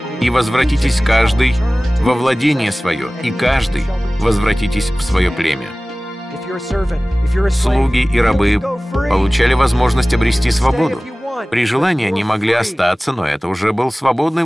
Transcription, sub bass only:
0.62 1.80 A#1 medium
1.84 2.03 A#1 medium
3.46 5.05 F1 medium
5.08 5.27 A#1 medium
6.71 7.06 F1 medium
7.11 7.88 A#1 loud
7.92 8.28 G#1 medium
8.33 8.56 A#1 medium
8.94 10.72 A#1 medium

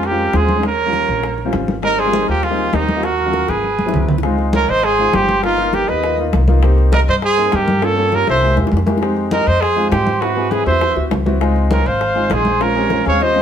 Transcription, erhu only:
0.06 0.36 A#4 medium
0.35 0.64 C5 medium
0.65 1.50 C#5 medium
1.83 2.00 D#5 medium
1.98 2.27 C5 medium
2.28 2.45 A#4 medium
2.43 2.76 G#4 medium
2.74 3.06 G4 medium
3.04 3.51 A#4 medium
3.49 4.09 B4 medium
4.54 4.71 C#5 medium
4.69 4.85 D#5 medium
4.84 5.13 C5 medium
5.13 5.43 C5 medium
5.43 5.73 A#4 medium
5.73 5.89 A#4 medium
5.88 6.18 D#5 medium
6.93 7.00 D#5 medium
7.08 7.15 D#5 medium
7.23 7.55 C5 medium
7.54 7.85 A#4 medium
7.83 8.14 C#5 medium
8.14 8.28 C#5 medium
8.28 8.56 E5 medium
9.32 9.47 D#5 medium
9.47 9.63 D#5 medium
9.62 9.90 C5 medium
9.91 10.23 C5 medium
10.21 10.52 B4 medium
10.52 10.67 B4 medium
10.67 10.95 E5 medium
11.72 11.88 C#5 medium
11.87 12.34 F5 medium
12.32 12.63 C5 medium
12.62 13.06 C#5 medium
13.07 13.24 F5 medium
13.22 13.42 D#5 medium

